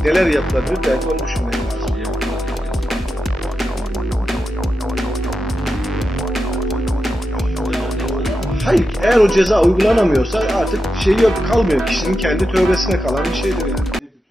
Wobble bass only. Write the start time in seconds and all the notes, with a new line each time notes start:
0.67 E1
1.19 G1
2.57 E1
3.08 F#1
3.43 F#1
3.95 A1
6.19 F#1
6.70 A1
8.08 G1
8.95 E1
9.46 G1
11.70 E1
12.22 G1
13.60 E1